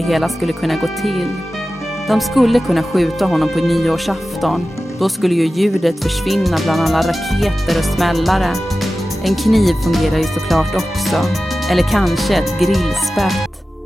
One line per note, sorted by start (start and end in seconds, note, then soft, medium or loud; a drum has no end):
0.00 1.49 D3 medium
0.00 1.51 F3 medium
0.00 1.49 G3 medium
0.00 1.51 G3 medium
0.00 0.28 G3 medium
0.00 1.52 B3 medium
0.00 1.52 D4 medium
0.00 0.41 G4 medium
0.00 1.49 G4 medium
0.00 1.53 G4 medium
0.00 1.49 B4 medium
0.00 4.89 D6 medium
0.30 0.40 B3 medium
0.41 0.50 D4 medium
0.70 0.96 F4 medium
0.70 1.49 G4 medium
0.97 1.06 G3 medium
1.25 1.52 D4 medium
1.53 4.86 D#3 medium
1.53 1.68 G3 medium
1.53 1.66 D#5 loud
1.53 4.86 G#5 medium
1.53 4.86 C6 medium
1.69 1.80 G3 medium
1.81 1.96 D4 medium
1.81 2.11 D5 medium
1.97 2.04 G3 medium
2.07 4.30 G2 medium
2.07 4.30 D#3 medium
2.07 2.39 C5 medium
2.07 4.31 G#5 medium
2.25 2.52 G3 medium
2.38 2.65 B4 medium
2.53 2.64 B3 medium
2.65 2.75 D4 medium
2.65 4.86 C5 loud
2.93 3.20 F4 medium
3.22 3.31 G3 medium
3.49 3.76 D4 medium
3.77 3.92 G3 medium
3.94 4.04 G3 medium
4.06 4.20 D4 medium
4.22 4.28 G3 medium
4.31 4.88 G2 medium
4.31 4.89 D#3 medium
4.31 4.90 C4 medium
4.31 4.90 G#5 medium
4.50 4.76 G3 medium
4.78 4.88 B3 medium
4.90 4.99 D4 medium
5.18 5.33 G#3 medium
5.46 5.60 D3 medium
5.62 5.72 G4 medium
5.74 5.88 D4 medium
5.90 6.01 D4 medium
6.01 6.15 G1 loud
6.01 6.16 G3 medium
6.01 10.46 G3 medium
6.01 10.46 D4 medium
6.01 10.46 G4 medium
6.01 6.31 B4 loud
6.01 10.46 B4 loud
6.01 13.46 B5 medium
6.01 kick loud
6.01 open hi-hat medium
6.01 cabasa soft
6.18 6.29 G3 medium
6.18 cabasa soft
6.30 6.45 D4 medium
6.30 6.57 C5 medium
6.30 cabasa medium
6.46 6.83 G2 medium
6.46 6.53 G3 medium
6.46 open hi-hat soft
6.46 cabasa soft
6.56 8.78 F3 medium
6.56 8.79 G3 medium
6.56 8.79 B3 medium
6.56 8.80 D4 medium
6.56 8.80 G4 medium
6.56 6.87 D5 loud
6.56 snare loud
6.56 open hi-hat medium
6.56 cabasa soft
6.74 7.00 G3 medium
6.74 open hi-hat soft
6.74 cabasa soft
6.86 7.26 D2 medium
6.86 7.15 F5 loud
6.86 cabasa medium
7.02 7.13 B3 loud
7.02 open hi-hat soft
7.02 cabasa soft
7.14 7.23 D4 medium
7.14 7.44 G5 loud
7.14 open hi-hat medium
7.14 cabasa soft
7.30 7.67 G1 loud
7.30 cabasa soft
7.42 7.69 F4 medium
7.42 7.70 D#5 loud
7.42 kick loud
7.42 cabasa medium
7.58 open hi-hat soft
7.58 cabasa soft
7.70 7.94 G1 loud
7.70 7.79 G3 medium
7.70 8.00 D5 loud
7.70 snare loud
7.70 open hi-hat medium
7.70 cabasa soft
7.87 cabasa soft
7.98 8.22 G1 medium
7.98 8.25 D4 medium
7.98 8.28 C5 medium
7.98 cabasa medium
8.15 cabasa soft
8.26 8.40 G1 loud
8.26 8.40 G3 medium
8.26 8.82 B4 medium
8.26 kick loud
8.26 open hi-hat medium
8.26 cabasa soft
8.42 8.53 G3 medium
8.42 cabasa soft
8.54 8.69 D4 medium
8.54 cabasa medium
8.70 9.07 G2 medium
8.70 8.77 G3 medium
8.70 open hi-hat soft
8.70 cabasa soft
8.80 9.78 F3 medium
8.80 9.79 G3 medium
8.80 9.79 B3 medium
8.80 9.80 D4 medium
8.80 9.80 G4 medium
8.80 snare loud
8.80 open hi-hat medium
8.80 cabasa soft
8.98 9.25 G3 medium
8.98 open hi-hat soft
8.98 cabasa soft
9.10 9.50 D2 medium
9.10 cabasa medium
9.26 9.37 B3 loud
9.26 open hi-hat soft
9.26 cabasa soft
9.38 9.47 D4 medium
9.38 open hi-hat medium
9.38 cabasa soft
9.54 9.91 G1 loud
9.54 cabasa soft
9.66 9.93 F4 medium
9.66 kick loud
9.66 cabasa medium
9.80 10.48 F3 medium
9.80 10.48 G3 medium
9.80 10.49 B3 medium
9.80 10.49 D4 medium
9.80 open hi-hat soft
9.80 cabasa soft
9.84 10.50 G4 loud
9.94 10.18 G1 loud
9.94 10.04 G3 medium
9.94 10.07 F5 medium
9.94 snare loud
9.94 open hi-hat medium
9.94 cabasa soft
10.11 kick medium
10.11 cabasa soft
10.22 10.46 G1 medium
10.22 10.49 D4 medium
10.22 10.80 D#5 medium
10.22 cabasa medium
10.39 cabasa soft
10.50 10.64 G1 loud
10.50 10.65 G3 medium
10.50 13.46 C5 loud
10.50 13.46 G#5 medium
10.50 kick loud
10.50 open hi-hat medium
10.50 cabasa medium
10.67 10.77 G3 medium
10.67 cabasa soft
10.78 10.93 D4 medium
10.78 11.08 D5 medium
10.78 cabasa medium
10.95 11.31 G2 medium
10.95 11.01 G3 medium
10.95 open hi-hat soft
10.95 cabasa soft
11.05 13.27 D#4 medium
11.05 11.36 C5 loud
11.05 snare loud
11.05 open hi-hat medium
11.05 cabasa soft
11.09 13.29 G#5 loud
11.23 11.49 G3 medium
11.23 open hi-hat soft
11.23 cabasa soft
11.34 11.75 D2 medium
11.34 11.92 D#5 loud
11.34 cabasa medium
11.51 11.61 B3 loud
11.51 open hi-hat soft
11.51 cabasa soft
11.62 11.72 D4 medium
11.62 open hi-hat medium
11.62 cabasa soft
11.79 12.15 G1 loud
11.79 cabasa soft
11.90 12.17 F4 medium
11.90 12.18 D5 medium
11.90 kick loud
11.90 cabasa medium
12.07 open hi-hat soft
12.07 cabasa soft
12.18 12.43 G1 loud
12.18 12.28 G3 medium
12.18 12.76 C5 loud
12.18 snare loud
12.18 open hi-hat medium
12.18 cabasa soft
12.35 cabasa soft
12.46 12.70 G1 medium
12.46 12.73 D4 medium
12.46 cabasa medium
12.63 cabasa soft
12.74 12.88 G1 loud
12.74 12.89 G3 medium
12.74 12.98 D#5 loud
12.74 kick loud
12.74 open hi-hat medium
12.74 cabasa soft
12.91 13.01 G3 medium
12.91 cabasa soft
12.96 13.04 B5 medium
13.02 13.17 D4 medium
13.02 13.46 G#5 loud
13.02 cabasa medium
13.19 13.46 G2 medium
13.19 13.26 G3 medium
13.19 open hi-hat soft
13.19 cabasa soft
13.30 snare loud
13.30 open hi-hat medium
13.30 cabasa soft